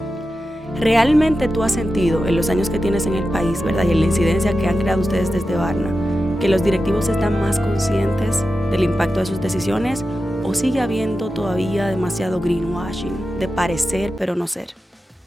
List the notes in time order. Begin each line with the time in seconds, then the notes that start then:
Already playing: E4
0.61 D1 D2 D3 F3 A3 F4
1.35 A4
1.59 G4
1.84 A4
2.07 A#4
2.57 A4
2.81 A#4
3.06 C5
3.30 D5
3.53 E1 E2 G3 A3 C#5
5.05 D5
5.15 C#5
5.23 A#4
5.33 C#5
5.42 F1 F2 F3 A3 D4 A4
6.36 G1 G2 E3 A#3 E4 A#4
6.60 C5
6.84 D5
7.07 E5
7.31 G5
7.54 F5
7.78 E5
8.02 C5
8.26 D5
9.21 A1 A2 F3 A3 D4 A4
10.20 A#4
10.45 A4
10.71 G4
10.97 F4
11.22 A1 A2 E3 A3 C#4 E4
11.97 G4
12.21 D1 D2 D3 A3 F4
12.95 G4
13.19 A#4
13.44 A4
13.68 A#4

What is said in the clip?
¿Realmente tú has sentido en los años que tienes en el país, verdad, y en la incidencia que han creado ustedes desde Varna, que los directivos están más conscientes del impacto de sus decisiones o sigue habiendo todavía demasiado greenwashing, de parecer pero no ser?